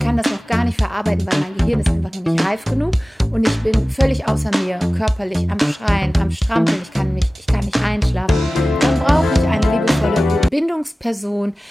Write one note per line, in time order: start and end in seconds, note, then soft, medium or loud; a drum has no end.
0.00 0.18 D2 loud
0.25 snare loud
0.25 clap medium
0.25 closed hi-hat medium
0.52 0.71 F2 medium
0.52 closed hi-hat medium
0.79 kick loud
0.79 closed hi-hat medium
1.06 1.25 F2 medium
1.06 closed hi-hat medium
1.20 closed hi-hat medium
1.32 1.42 D3 medium
1.32 snare loud
1.32 clap medium
1.32 closed hi-hat medium
1.59 1.69 E2 loud
1.59 kick medium
1.59 closed hi-hat medium
1.73 1.82 D2 medium
1.86 2.05 E2 loud
1.86 kick loud
1.86 closed hi-hat medium
2.13 closed hi-hat medium
2.26 2.45 E3 medium
2.39 snare loud
2.39 clap medium
2.39 closed hi-hat medium
2.66 2.95 A1 loud
2.66 closed hi-hat medium
2.93 kick loud
2.93 closed hi-hat medium
3.20 3.39 A1 medium
3.20 kick medium
3.20 closed hi-hat medium
3.46 3.66 A1 medium
3.46 snare loud
3.46 clap medium
3.46 closed hi-hat medium
3.74 3.93 C2 medium
3.74 kick medium
3.74 closed hi-hat medium
4.01 4.20 D2 loud
4.01 kick loud
4.01 closed hi-hat medium
4.28 4.47 D2 loud
4.28 closed hi-hat medium
4.54 snare loud
4.54 clap medium
4.54 closed hi-hat medium
4.81 5.00 F2 loud
4.81 closed hi-hat medium
5.08 kick loud
5.08 closed hi-hat medium
5.34 5.54 F2 medium
5.34 closed hi-hat medium
5.61 5.71 D3 loud
5.61 snare loud
5.61 clap medium
5.61 closed hi-hat medium
5.88 5.98 E2 medium
5.88 kick medium
5.88 closed hi-hat medium
6.02 6.11 D2 medium
6.15 6.34 E2 loud
6.15 kick loud
6.15 closed hi-hat medium
6.42 kick medium
6.42 closed hi-hat medium
6.56 6.74 E3 loud
6.68 snare loud
6.68 clap medium
6.68 closed hi-hat medium
6.95 7.24 C#2 loud
6.95 closed hi-hat medium
7.22 kick loud
7.22 closed hi-hat medium
7.35 closed hi-hat medium
7.48 7.68 B1 medium
7.48 kick medium
7.48 closed hi-hat medium
7.62 closed hi-hat medium
7.74 7.95 B1 medium
7.74 snare loud
7.74 clap medium
7.74 closed hi-hat medium
8.02 8.21 B1 medium
8.02 kick medium
8.02 closed hi-hat medium
8.28 8.48 D2 loud
8.28 10.15 F3 medium
8.28 8.42 E4 medium
8.28 8.42 F4 medium
8.28 8.42 A4 medium
8.28 8.42 C5 loud
8.28 10.15 E5 loud
8.28 kick loud
8.28 crash loud
8.55 8.75 D2 medium
8.55 8.89 E4 medium
8.55 8.89 F4 medium
8.55 8.89 A4 medium
8.55 8.89 C5 loud
8.55 closed hi-hat medium
8.82 9.02 D2 medium
8.82 snare loud
8.82 clap medium
8.82 closed hi-hat loud
8.96 closed hi-hat medium
9.09 9.28 E2 loud
9.09 kick loud
9.09 open hi-hat medium
9.23 9.43 E4 medium
9.23 9.43 F4 medium
9.23 9.43 A4 medium
9.23 9.43 C5 loud
9.35 9.55 F2 medium
9.35 kick loud
9.35 closed hi-hat loud
9.62 9.83 E4 medium
9.62 9.83 F4 medium
9.62 9.83 A4 medium
9.62 9.83 C5 loud
9.62 kick loud
9.62 closed hi-hat medium
9.89 10.09 D2 loud
9.89 snare loud
9.89 clap loud
9.89 closed hi-hat loud
10.03 10.17 E4 medium
10.03 10.17 F4 medium
10.03 10.17 A4 medium
10.03 10.16 B4 loud
10.16 10.36 E2 loud
10.16 10.48 E3 medium
10.16 10.48 G3 medium
10.16 10.48 D4 loud
10.16 10.48 D4 medium
10.16 10.48 F#4 medium
10.16 10.48 G4 medium
10.16 10.48 B4 loud
10.16 10.48 F#5 medium
10.16 closed hi-hat medium
10.30 closed hi-hat medium
10.43 10.48 E2 loud
10.43 kick loud
10.43 closed hi-hat medium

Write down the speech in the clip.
kann das noch gar nicht verarbeiten, weil mein Gehirn ist einfach noch nicht reif genug und ich bin völlig außer mir, körperlich am Schreien, am Strampeln, ich kann mich, ich kann nicht einschlafen. Dann brauche ich eine liebevolle Bindungsperson,